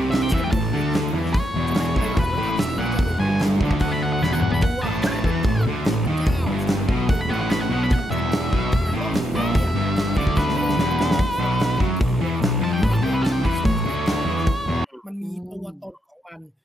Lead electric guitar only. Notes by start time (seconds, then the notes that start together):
0.11 E5
0.22 G5
0.34 E5
0.44 G5
0.51 A5
1.33 C#5
1.97 C#5
2.19 B4
2.59 E5
2.78 F#5
3.20 G#5
3.82 F#5
3.92 B5
4.02 F#5
4.13 F#5
4.23 B5
4.33 F#5
4.42 F#5
4.51 B5
4.63 F#5
4.81 A5
7.10 F#5
7.21 B5
7.30 F#5
7.41 F#5
7.50 B5
7.61 F#5
7.73 F#5
7.83 B5
7.93 F#5
8.11 E5
9.36 E5
10.18 D5
10.37 B4
10.58 B4
12.64 A5
12.73 G5
12.84 B4
12.93 A5
13.03 G5
13.14 B4
13.22 A5
13.32 G5
13.46 B4
13.65 C#5